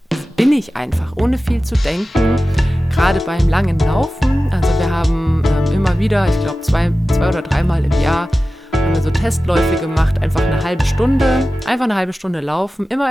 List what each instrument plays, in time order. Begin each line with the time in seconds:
0.11 snare
0.39 snare
0.92 mid tom
1.19 floor tom
1.47 floor tom
1.75 kick, crash
2.15 fingered electric bass F#1, grand piano E4 F#4 A4, clean electric guitar E4 A4 C#5, kick, closed hi-hat
2.38 closed hi-hat
2.57 fingered electric bass E1, kick, cross-stick, closed hi-hat
2.97 grand piano E4 F#4 A4, kick, open hi-hat
3.20 closed hi-hat
3.39 fingered electric bass F#1, kick, closed hi-hat
3.80 fingered electric bass G#1, grand piano E4 F#4 A4, kick, closed hi-hat
4.03 closed hi-hat
4.22 fingered electric bass F#1, kick, cross-stick, closed hi-hat
4.62 grand piano E4 F#4 A4, kick, open hi-hat
4.83 closed hi-hat
5.04 kick, closed hi-hat
5.26 fingered electric bass E1
5.44 fingered electric bass F#1, grand piano D4 E4 A4, kick, closed hi-hat
5.66 closed hi-hat
5.86 fingered electric bass G#1, kick, cross-stick, closed hi-hat
6.26 grand piano D4 E4 A4, kick, open hi-hat
6.48 closed hi-hat
6.68 fingered electric bass A1, kick, closed hi-hat
7.09 fingered electric bass B1, grand piano D4 E4 A4, kick, closed hi-hat
7.32 closed hi-hat
7.51 fingered electric bass C#2, kick, cross-stick, closed hi-hat
7.91 grand piano D4 E4 A4, kick, open hi-hat
8.13 closed hi-hat
8.33 kick, closed hi-hat
8.73 fingered electric bass F#1, grand piano E4 F#4 A4, clean electric guitar E4 A4 C#5, kick, closed hi-hat
8.95 closed hi-hat
9.15 fingered electric bass E1, kick, cross-stick, closed hi-hat
9.55 grand piano E4 F#4 A4, clean electric guitar E4 A4 C#5, kick, open hi-hat
9.77 closed hi-hat
9.97 fingered electric bass F#1, kick, closed hi-hat
10.37 fingered electric bass G#1, grand piano E4 F#4 A4, clean electric guitar E4 A4 C#5, kick, closed hi-hat
10.61 closed hi-hat
10.79 fingered electric bass F#1, kick, cross-stick, closed hi-hat
11.20 clean electric guitar E4 A4 C#5, grand piano E4 F#4 A4, kick, open hi-hat
11.41 closed hi-hat
11.62 closed hi-hat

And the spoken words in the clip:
bin ich einfach, ohne viel zu denken, gerade beim langen Laufen. Also wir haben ähm, immer wieder, ich glaube zwei, zwei oder dreimal im Jahr, haben wir so Testläufe gemacht, einfach eine halbe Stunde, einfach eine halbe Stunde laufen, immer